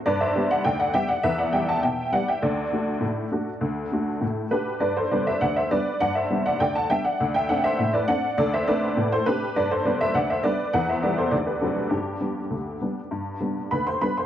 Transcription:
<<
  \new Staff \with { instrumentName = "Honky-tonk piano" } { \time 2/4 \key g \major \tempo 4 = 101 <b' d''>16 <c'' e''>8 <d'' fis''>16 <d'' g''>16 <d'' fis''>16 <e'' g''>16 <d'' fis''>16 | <b' e''>16 <d'' fis''>16 <e'' g''>16 <fis'' a''>16 <e'' g''>8 <d'' fis''>16 <e'' g''>16 | <a' d''>2~ | <a' d''>4 r8 <g' b'>8 |
<b' d''>16 <a' c''>16 <b' d''>16 <c'' e''>16 <d'' fis''>16 <c'' e''>16 <b' d''>8 | <d'' fis''>16 <c'' e''>8 <d'' fis''>16 <d'' g''>16 <fis'' a''>16 <e'' g''>16 <d'' fis''>16~ | <d'' fis''>16 <e'' g''>16 <d'' fis''>16 <c'' e''>8 <b' d''>16 <d'' fis''>8 | <a' d''>16 <c'' e''>16 <b' d''>8. <a' c''>16 <g' b'>8 |
<b' d''>16 <a' c''>16 <b' d''>16 <c'' e''>16 <d'' fis''>16 <c'' e''>16 <b' d''>8 | <b' fis''>16 <c'' e''>16 <b' d''>16 <a' c''>16 <a' d''>16 <g' b'>16 <fis' a'>8 | <d' g'>2~ | <d' g'>4 <b' b''>16 <c'' c'''>16 <b' b''>16 <c'' c'''>16 | }
  \new Staff \with { instrumentName = "Honky-tonk piano" } { \time 2/4 \key g \major g,8 <g b g'>8 d,8 <g b g'>8 | e,8 <g b g'>8 b,8 <g b g'>8 | d,8 <a d' fis'>8 a,8 <a d' fis'>8 | d,8 <a d' fis'>8 a,8 <a d' fis'>8 |
g,8 <g b d'>8 d,8 <g b d'>8 | g,8 <g b d'>8 d,8 <g b d'>8 | d,8 <a c' d'>8 a,8 <a c' d'>8 | d,8 <a c' d'>8 a,8 <a c' d'>8 |
g,8 <g b d'>8 d,8 <g b d'>8 | e,8 <g b g'>8 d,8 <fis c' d'>8 | g,8 <g b d'>8 d,8 <g b d'>8 | g,8 <g b d'>8 d,8 <g b d'>8 | }
>>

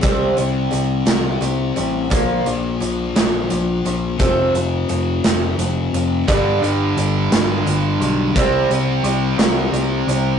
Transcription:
<<
  \new Staff \with { instrumentName = "Distorted electric guitar" } { \clef bass \time 6/8 \key c \dorian \tempo 4. = 58 <c g c'>2. | <bes, f bes>2. | <f, c f>2. | <g, d g>2. |
<c g c'>2. | }
  \new Staff \with { instrumentName = "Steel-string acoustic guitar" } { \clef bass \time 6/8 \key c \dorian <c g c'>8 <c g>8 <c g>8 <c g>8 <c g>8 <c g>8 | <bes, f bes>8 <bes, f>8 <bes, f>8 <bes, f>8 <bes, f>8 <bes, f>8 | <f a c'>8 <f a>8 <f a>8 <f a>8 <f a>8 <f a>8 | <g, d g>8 <g, d>8 <g, d>8 <g, d>8 <g, d>8 <g, d>8 |
<c g c'>8 <c g>8 <c g>8 <c g>8 <c g>8 <c g>8 | }
  \new Staff \with { instrumentName = "Distorted electric guitar" } { \clef bass \time 6/8 \key c \dorian r2. | r2. | r2. | <g, d g>2. |
<c g c'>2. | }
  \new Staff \with { instrumentName = "Picked electric bass" } { \clef bass \time 6/8 \key c \dorian c,8 c,8 c,8 c,8 c,8 a,,8 | bes,,8 bes,,8 bes,,8 bes,,8 bes,,8 bes,,8 | f,,8 f,,8 f,,8 f,,8 f,,8 f,,8 | g,,8 g,,8 g,,8 g,,8 g,,8 b,,8 |
c,8 c,8 c,8 c,8 c,8 c,8 | }
  \new DrumStaff \with { instrumentName = "Drums" } \drummode { \time 6/8 <hh bd>8 hh8 hh8 <hh sn>8 hh8 hh8 | <hh bd>8 hh8 hh8 <hh sn>8 hh8 hh8 | <hh bd>8 hh8 hh8 <hh sn>8 hh8 hh8 | <hh bd>8 hh8 hh8 <hh sn>8 hh8 hh8 |
<hh bd>8 hh8 hh8 <hh sn>8 hh8 hh8 | }
>>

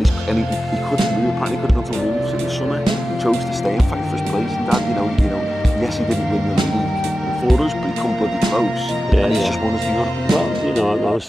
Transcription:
<<
  \new Staff \with { instrumentName = "Violin section" } { \time 4/4 \key f \mixolydian \tempo 4 = 65 r1 | r1 | bes''1 | }
  \new Staff \with { instrumentName = "Soft synth lead" } { \time 4/4 \key f \mixolydian f''2 d''4 f''4 | g''4 f''8 ees''4 f''8 g''4 | f''8 f''4 ees''8 f''4 ees''4 | }
  \new Staff \with { instrumentName = "String section" } { \time 4/4 \key f \mixolydian << { a'2 g'2 | bes'1~ | bes'2 c''2 | } \\ { <c a f'>1 | <g, ees bes>1 | <c bes f'>1 | } >> }
  \new Staff \with { instrumentName = "Felt piano" } { \clef bass \time 4/4 \key f \mixolydian <f,, f,>16 c16 f16 a16 c'16 f16 c16 f16 <c, c>16 c16 f16 a16 c'16 f16 c16 f16 | <g,, g,>16 ees16 g16 bes16 ees'16 g16 ees16 g16 <ees, ees>16 ees16 g16 bes16 ees'16 g16 ees16 g16 | <bes,, bes,>16 f16 bes16 c'16 f'16 bes16 f16 bes16 <f, f>16 f16 bes16 c'16 f'16 bes16 f16 bes16 | }
  \new DrumStaff \with { instrumentName = "Drums" } \drummode { \time 4/4 <cymc bd>8 hh8 <hh sn>8 hh16 bd16 hh8 hh8 <hh sn>8 hh8 | <hh bd>8 hh8 <hh sn>8 <hh bd>8 <hh bd>8 hh8 <hh sn>8 hh8 | <hh bd>8 hh8 <hh sn>8 hh16 bd16 hh8 hh8 <hh sn>16 sn16 hh8 | }
>>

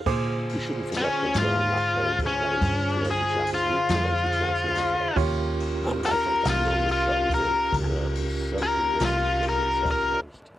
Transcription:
<<
  \new Staff \with { instrumentName = "Upright piano" } { \time 12/8 \key ees \major \tempo 4. = 47 <aes' c'' d'''>1. | <f' g' des''>1. | }
  \new Staff \with { instrumentName = "Tonewheel organ" } { \time 12/8 \key ees \major <d f' aes' c''>1. | <des' f' g' bes'>1. | }
  \new Staff \with { instrumentName = "Lead electric guitar" } { \time 12/8 \key ees \major r4 des'8 f'4 des'4 aes'8 f'2 | r4 bes'8 f'8 f'8 bes'8 r4 bes'8 f'8 bes'8 bes'8 | }
  \new Staff \with { instrumentName = "Fingered electric bass" } { \clef bass \time 12/8 \key ees \major bes,4. aes,4. g,4. f,4. | ees,4. c,4. des,4. c,4. | }
  \new DrumStaff \with { instrumentName = "Drums" } \drummode { \time 12/8 <cymc bd>8 cymr8 <cymr sn>8 <cymr sn>8 cymr8 <bd cymr>8 <bd cymr>8 cymr8 cymr8 <cymr sn>8 cymr8 <cymr sn>8 | <bd cymr>8 cymr8 <cymr sn>8 <cymr sn>8 cymr8 <bd cymr>8 <bd cymr>8 cymr8 cymr8 <cymr sn>8 cymr8 <bd cymr>8 | }
>>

